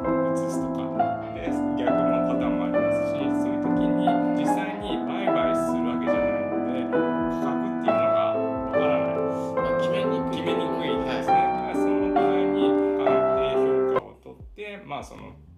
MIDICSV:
0, 0, Header, 1, 2, 480
1, 0, Start_track
1, 0, Key_signature, 0, "minor"
1, 0, Tempo, 952381
1, 508, Time_signature, 4, 2, 24, 8
1, 508, Tempo, 884956
1, 1468, Tempo, 853485
1, 2428, Tempo, 806452
1, 3388, Tempo, 848656
1, 3868, Tempo, 972447
1, 4348, Tempo, 839161
1, 5308, Tempo, 860832
1, 6748, Tempo, 899550
1, 7712, End_track
2, 0, Start_track
2, 0, Title_t, "Grand piano"
2, 0, Program_c, 0, 0
2, 0, Control_c, 0, 64, 127
2, 0, Note_on_c, 0, 40, 37
2, 0, Note_on_c, 0, 52, 32
2, 0, Note_on_c, 0, 60, 34
2, 0, Note_on_c, 0, 64, 36
2, 0, Note_on_c, 0, 76, 54
2, 0, Note_on_c, 0, 77, 63
2, 22, Note_on_c, 0, 72, 60
2, 31, Note_off_c, 0, 52, 0
2, 31, Note_on_c, 0, 52, 36
2, 33, Note_off_c, 0, 60, 0
2, 33, Note_on_c, 0, 60, 38
2, 35, Note_off_c, 0, 64, 0
2, 35, Note_on_c, 0, 64, 35
2, 245, Note_off_c, 0, 52, 0
2, 246, Note_off_c, 0, 60, 0
2, 247, Note_off_c, 0, 64, 0
2, 261, Note_on_c, 0, 60, 36
2, 267, Note_on_c, 0, 64, 35
2, 480, Note_on_c, 0, 45, 41
2, 487, Note_off_c, 0, 60, 0
2, 490, Note_off_c, 0, 64, 0
2, 501, Note_off_c, 0, 77, 0
2, 501, Note_on_c, 0, 77, 59
2, 506, Note_off_c, 0, 72, 0
2, 518, Control_c, 0, 64, 0
2, 519, Note_off_c, 0, 40, 0
2, 521, Note_off_c, 0, 76, 0
2, 610, Control_c, 0, 64, 127
2, 729, Note_off_c, 0, 45, 0
2, 754, Note_on_c, 0, 59, 32
2, 755, Note_on_c, 0, 62, 35
2, 967, Note_off_c, 0, 59, 0
2, 968, Note_off_c, 0, 62, 0
2, 977, Note_on_c, 0, 76, 59
2, 984, Note_off_c, 0, 77, 0
2, 985, Note_on_c, 0, 53, 34
2, 988, Note_on_c, 0, 62, 35
2, 990, Note_on_c, 0, 59, 36
2, 1204, Note_off_c, 0, 53, 0
2, 1206, Note_off_c, 0, 62, 0
2, 1207, Note_off_c, 0, 59, 0
2, 1219, Note_on_c, 0, 59, 33
2, 1226, Note_on_c, 0, 62, 35
2, 1441, Note_off_c, 0, 59, 0
2, 1445, Note_off_c, 0, 62, 0
2, 1447, Note_on_c, 0, 74, 65
2, 1459, Note_on_c, 0, 45, 41
2, 1462, Note_off_c, 0, 76, 0
2, 1701, Note_off_c, 0, 45, 0
2, 1707, Note_on_c, 0, 59, 37
2, 1709, Note_on_c, 0, 62, 37
2, 1929, Note_off_c, 0, 59, 0
2, 1930, Note_off_c, 0, 62, 0
2, 1953, Note_on_c, 0, 53, 40
2, 1953, Note_on_c, 0, 59, 40
2, 1958, Note_on_c, 0, 62, 43
2, 2170, Note_off_c, 0, 53, 0
2, 2170, Note_off_c, 0, 59, 0
2, 2173, Note_off_c, 0, 62, 0
2, 2183, Note_off_c, 0, 74, 0
2, 2195, Note_on_c, 0, 77, 68
2, 2202, Note_on_c, 0, 59, 36
2, 2202, Note_on_c, 0, 62, 39
2, 2399, Note_on_c, 0, 44, 45
2, 2410, Note_off_c, 0, 59, 0
2, 2410, Note_off_c, 0, 62, 0
2, 2421, Note_on_c, 0, 80, 60
2, 2429, Note_off_c, 0, 77, 0
2, 2436, Control_c, 0, 64, 0
2, 2543, Control_c, 0, 64, 127
2, 2645, Note_off_c, 0, 44, 0
2, 2670, Note_on_c, 0, 59, 33
2, 2670, Note_on_c, 0, 64, 37
2, 2880, Note_off_c, 0, 59, 0
2, 2880, Note_off_c, 0, 64, 0
2, 2897, Note_on_c, 0, 76, 60
2, 2899, Note_off_c, 0, 80, 0
2, 2899, Note_on_c, 0, 52, 34
2, 2904, Note_on_c, 0, 59, 35
2, 2905, Note_on_c, 0, 64, 39
2, 3115, Note_off_c, 0, 52, 0
2, 3118, Note_off_c, 0, 59, 0
2, 3119, Note_off_c, 0, 64, 0
2, 3137, Note_on_c, 0, 59, 34
2, 3144, Note_on_c, 0, 64, 39
2, 3362, Note_off_c, 0, 59, 0
2, 3365, Note_off_c, 0, 64, 0
2, 3371, Note_on_c, 0, 74, 65
2, 3379, Note_on_c, 0, 44, 43
2, 3385, Note_off_c, 0, 76, 0
2, 3613, Note_off_c, 0, 44, 0
2, 3624, Note_on_c, 0, 59, 39
2, 3624, Note_on_c, 0, 64, 42
2, 3845, Note_off_c, 0, 59, 0
2, 3845, Note_off_c, 0, 64, 0
2, 3856, Note_on_c, 0, 71, 65
2, 3860, Note_off_c, 0, 74, 0
2, 3865, Note_on_c, 0, 59, 42
2, 3869, Note_on_c, 0, 52, 39
2, 3870, Note_on_c, 0, 64, 45
2, 4083, Note_off_c, 0, 59, 0
2, 4085, Note_off_c, 0, 52, 0
2, 4085, Note_off_c, 0, 64, 0
2, 4101, Note_on_c, 0, 59, 42
2, 4103, Note_on_c, 0, 64, 41
2, 4319, Note_on_c, 0, 45, 47
2, 4327, Note_off_c, 0, 59, 0
2, 4327, Note_off_c, 0, 64, 0
2, 4329, Note_on_c, 0, 76, 71
2, 4343, Note_off_c, 0, 71, 0
2, 4357, Control_c, 0, 64, 0
2, 4446, Control_c, 0, 64, 127
2, 4573, Note_off_c, 0, 45, 0
2, 4590, Note_on_c, 0, 60, 38
2, 4591, Note_on_c, 0, 69, 42
2, 4802, Note_off_c, 0, 60, 0
2, 4802, Note_off_c, 0, 69, 0
2, 4814, Note_on_c, 0, 74, 69
2, 4818, Note_off_c, 0, 76, 0
2, 4824, Note_on_c, 0, 52, 39
2, 4824, Note_on_c, 0, 60, 39
2, 4828, Note_on_c, 0, 69, 41
2, 5038, Note_off_c, 0, 52, 0
2, 5038, Note_off_c, 0, 60, 0
2, 5040, Note_off_c, 0, 69, 0
2, 5055, Note_on_c, 0, 60, 41
2, 5056, Note_on_c, 0, 69, 38
2, 5280, Note_off_c, 0, 60, 0
2, 5281, Note_off_c, 0, 69, 0
2, 5292, Note_on_c, 0, 72, 67
2, 5300, Note_off_c, 0, 74, 0
2, 5303, Note_on_c, 0, 40, 45
2, 5541, Note_off_c, 0, 40, 0
2, 5547, Note_on_c, 0, 60, 44
2, 5553, Note_on_c, 0, 69, 42
2, 5767, Note_off_c, 0, 60, 0
2, 5770, Note_off_c, 0, 69, 0
2, 5791, Note_on_c, 0, 60, 44
2, 5794, Note_on_c, 0, 52, 47
2, 5797, Note_on_c, 0, 69, 49
2, 6006, Note_off_c, 0, 60, 0
2, 6007, Note_off_c, 0, 52, 0
2, 6009, Note_off_c, 0, 69, 0
2, 6018, Note_on_c, 0, 60, 39
2, 6020, Note_off_c, 0, 72, 0
2, 6022, Note_on_c, 0, 69, 47
2, 6238, Note_off_c, 0, 60, 0
2, 6239, Note_on_c, 0, 35, 51
2, 6240, Note_off_c, 0, 69, 0
2, 6247, Note_on_c, 0, 79, 74
2, 6276, Control_c, 0, 64, 0
2, 6376, Control_c, 0, 64, 127
2, 6487, Note_off_c, 0, 35, 0
2, 6502, Note_on_c, 0, 62, 43
2, 6506, Note_on_c, 0, 67, 42
2, 6723, Note_off_c, 0, 62, 0
2, 6725, Note_off_c, 0, 67, 0
2, 6737, Note_on_c, 0, 77, 70
2, 6738, Note_off_c, 0, 79, 0
2, 6743, Note_on_c, 0, 50, 39
2, 6748, Note_on_c, 0, 62, 42
2, 6750, Note_on_c, 0, 67, 47
2, 6957, Note_off_c, 0, 50, 0
2, 6959, Note_off_c, 0, 62, 0
2, 6961, Note_off_c, 0, 67, 0
2, 6979, Note_on_c, 0, 62, 42
2, 6980, Note_on_c, 0, 67, 42
2, 7203, Note_off_c, 0, 62, 0
2, 7203, Note_off_c, 0, 67, 0
2, 7219, Note_off_c, 0, 77, 0
2, 7220, Note_on_c, 0, 76, 75
2, 7230, Note_on_c, 0, 36, 58
2, 7233, Control_c, 0, 64, 0
2, 7317, Control_c, 0, 64, 127
2, 7464, Note_off_c, 0, 36, 0
2, 7469, Note_on_c, 0, 60, 44
2, 7474, Note_on_c, 0, 67, 49
2, 7687, Note_off_c, 0, 60, 0
2, 7690, Note_off_c, 0, 67, 0
2, 7706, Note_off_c, 0, 76, 0
2, 7712, End_track
0, 0, End_of_file